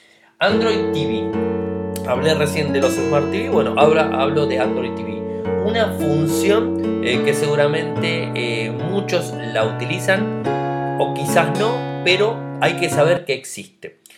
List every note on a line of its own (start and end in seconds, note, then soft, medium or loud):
0.49 1.32 F#2 medium
0.49 1.33 A3 soft
0.49 2.67 E4 soft
0.49 3.81 A4 medium
1.33 2.14 F#2 medium
1.33 3.52 A3 soft
2.15 2.95 F#2 medium
2.68 2.82 C#4 soft
2.82 3.80 E4 soft
2.96 3.79 F#2 medium
3.52 3.80 A3 medium
3.80 4.62 F#2 medium
3.80 4.63 A3 medium
3.80 5.98 E4 medium
3.80 7.10 A4 soft
4.63 5.43 F#2 medium
4.63 6.82 A3 soft
5.45 6.27 F#2 medium
6.00 7.09 E4 soft
6.28 7.12 F#2 medium
6.84 7.12 A3 soft
7.12 7.94 B2 medium
7.12 7.95 A3 soft
7.12 9.31 D4 medium
7.12 10.42 A4 medium
7.96 8.78 B2 medium
7.96 10.15 A3 soft
8.79 9.60 B2 medium
9.33 10.41 D4 soft
9.61 10.44 B2 medium
10.16 10.45 A3 soft
10.44 11.27 C#3 medium
10.44 11.28 B3 medium
10.44 12.63 F4 medium
10.44 13.17 G#4 medium
11.28 12.07 C#3 medium
11.28 11.55 A3 soft
11.55 13.17 B3 soft
12.09 12.91 C#3 medium
12.64 13.17 F4 soft
12.92 13.17 C#3 medium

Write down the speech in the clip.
Android TV. Hablé recién de los Smart TV. Bueno, ahora hablo de Android TV. Una función que seguramente muchos la utilizan o quizás no, pero hay que saber que existe.